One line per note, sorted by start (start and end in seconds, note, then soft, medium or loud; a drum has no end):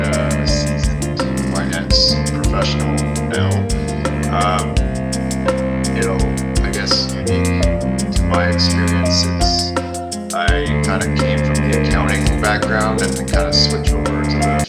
0.00 1.12 D2 loud
0.00 0.47 D3 medium
0.00 0.29 G#3 medium
0.00 0.10 C4 medium
0.00 1.01 F4 medium
0.00 0.13 D5 loud
0.04 shaker soft
0.11 0.82 C4 medium
0.11 0.45 D#5 loud
0.11 shaker medium
0.29 0.65 G#3 medium
0.29 open hi-hat medium
0.29 shaker soft
0.47 1.91 D3 medium
0.47 1.51 D5 medium
0.47 kick medium
0.47 shaker soft
0.66 1.36 G#3 medium
0.66 open hi-hat soft
0.66 shaker soft
0.83 1.18 C4 medium
0.83 kick medium
0.83 shaker medium
1.02 2.45 F4 medium
1.02 open hi-hat medium
1.02 shaker soft
1.19 1.83 C2 medium
1.19 1.54 C4 medium
1.19 snare loud
1.19 shaker soft
1.37 1.72 G#3 medium
1.37 open hi-hat soft
1.37 shaker soft
1.42 shaker soft
1.47 shaker soft
1.51 shaker soft
1.55 1.98 C4 medium
1.55 shaker medium
1.64 shaker soft
1.69 shaker soft
1.73 1.99 G#3 medium
1.73 open hi-hat medium
1.73 shaker soft
1.90 3.41 D3 medium
1.90 3.38 C5 loud
1.90 kick loud
1.90 shaker soft
2.08 2.35 D2 medium
2.08 2.81 A#3 medium
2.08 open hi-hat soft
2.08 shaker soft
2.26 2.62 D4 medium
2.26 shaker medium
2.44 3.26 D2 loud
2.44 3.41 F4 medium
2.44 kick medium
2.44 open hi-hat medium
2.44 shaker soft
2.62 2.98 D4 medium
2.62 snare loud
2.62 shaker soft
2.80 3.16 A#3 medium
2.80 open hi-hat soft
2.80 shaker soft
2.98 3.42 D4 medium
2.98 shaker medium
3.16 3.52 A#3 medium
3.16 open hi-hat medium
3.16 shaker soft
3.32 3.69 G2 loud
3.32 6.59 G3 medium
3.32 4.36 A#4 medium
3.32 shaker soft
3.51 4.24 A#3 medium
3.51 open hi-hat soft
3.51 shaker soft
3.70 4.69 D2 medium
3.70 4.04 D4 medium
3.70 kick soft
3.70 shaker medium
3.88 4.84 F4 medium
3.88 shaker soft
4.05 4.40 D4 medium
4.05 cross-stick medium
4.05 snare loud
4.05 shaker soft
4.23 4.59 A#3 medium
4.23 cross-stick medium
4.23 open hi-hat soft
4.23 shaker soft
4.41 4.84 D4 medium
4.41 cross-stick medium
4.41 shaker medium
4.59 5.13 A#3 medium
4.59 open hi-hat medium
4.59 shaker soft
4.76 7.19 C2 medium
4.76 7.63 C3 medium
4.76 kick loud
4.76 shaker soft
4.95 shaker soft
5.13 5.84 A#3 medium
5.13 shaker medium
5.31 open hi-hat medium
5.31 shaker soft
5.46 6.19 C4 medium
5.46 6.02 C5 loud
5.46 snare loud
5.46 shaker soft
5.58 shaker soft
5.84 7.27 A#3 medium
5.84 shaker medium
6.00 6.86 A#4 medium
6.00 open hi-hat medium
6.00 shaker soft
6.19 6.92 C4 medium
6.19 kick medium
6.19 shaker soft
6.37 open hi-hat soft
6.37 shaker soft
6.56 6.74 F4 medium
6.56 kick medium
6.56 shaker medium
6.73 7.70 G4 medium
6.73 open hi-hat medium
6.73 shaker soft
6.91 8.34 C4 medium
6.91 snare loud
6.91 shaker soft
7.09 open hi-hat soft
7.09 shaker soft
7.25 7.73 F2 loud
7.25 7.70 A#3 medium
7.25 7.59 A#4 medium
7.25 shaker medium
7.45 open hi-hat medium
7.45 shaker soft
7.60 10.49 F2 medium
7.60 8.35 D5 medium
7.60 kick loud
7.60 shaker soft
7.81 8.07 C2 medium
7.81 shaker soft
7.99 8.70 G#3 medium
7.99 shaker medium
8.16 9.87 F2 loud
8.16 kick loud
8.16 open hi-hat medium
8.16 shaker soft
8.31 9.05 C4 medium
8.31 9.00 C5 medium
8.31 snare loud
8.31 shaker soft
8.52 shaker soft
8.70 10.12 G#3 medium
8.70 shaker medium
8.88 open hi-hat medium
8.88 shaker soft
9.03 9.76 C4 medium
9.03 9.11 D#5 loud
9.03 shaker soft
9.23 open hi-hat soft
9.23 shaker soft
9.39 12.26 F4 medium
9.39 10.08 F5 loud
9.39 kick medium
9.39 shaker medium
9.59 open hi-hat medium
9.59 shaker soft
9.76 11.19 C4 medium
9.76 snare loud
9.76 shaker soft
9.94 open hi-hat soft
9.94 shaker soft
10.12 10.82 G#3 medium
10.12 shaker medium
10.30 open hi-hat medium
10.30 shaker soft
10.48 13.33 D3 medium
10.48 kick loud
10.48 shaker medium
10.66 10.92 D2 medium
10.66 shaker soft
10.83 11.54 G#3 medium
10.83 shaker medium
11.01 12.55 D2 loud
11.01 open hi-hat medium
11.01 shaker soft
11.19 11.89 C4 medium
11.19 11.74 C5 medium
11.19 snare loud
11.19 shaker soft
11.37 shaker soft
11.55 12.98 G#3 medium
11.55 shaker medium
11.72 12.95 A#4 medium
11.72 open hi-hat medium
11.72 shaker soft
11.91 12.61 C4 medium
11.91 kick medium
11.91 shaker soft
12.09 open hi-hat soft
12.09 shaker soft
12.12 open hi-hat soft
12.12 shaker soft
12.15 shaker soft
12.18 open hi-hat soft
12.18 shaker soft
12.21 shaker soft
12.24 14.64 F4 medium
12.24 kick loud
12.24 open hi-hat soft
12.24 shaker soft
12.27 shaker medium
12.32 open hi-hat soft
12.38 open hi-hat soft
12.44 open hi-hat medium
12.44 shaker soft
12.62 13.26 C2 medium
12.62 13.41 C4 medium
12.62 snare medium
12.62 shaker soft
12.81 open hi-hat soft
12.81 shaker soft
12.97 13.69 G#3 medium
12.97 13.34 A#4 medium
12.97 shaker medium
13.03 shaker medium
13.08 shaker soft
13.12 shaker soft
13.16 open hi-hat medium
13.16 shaker soft
13.28 open hi-hat soft
13.33 14.64 D3 medium
13.33 14.44 D5 loud
13.33 kick loud
13.33 shaker soft
13.39 open hi-hat soft
13.51 13.78 D2 medium
13.51 shaker soft
13.69 14.40 A#3 medium
13.69 shaker medium
13.87 14.64 D2 loud
13.87 kick loud
13.87 open hi-hat medium
13.87 shaker soft
14.05 14.64 D4 medium
14.05 snare loud
14.05 shaker soft
14.24 shaker soft
14.40 14.64 A#3 medium
14.40 14.64 F5 loud
14.40 shaker medium
14.59 open hi-hat medium
14.59 shaker soft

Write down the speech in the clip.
a, a seasoned finance professional now. Um, you know, I guess unique to my experiences, I kind of came from the accounting background and then kind of switch over to the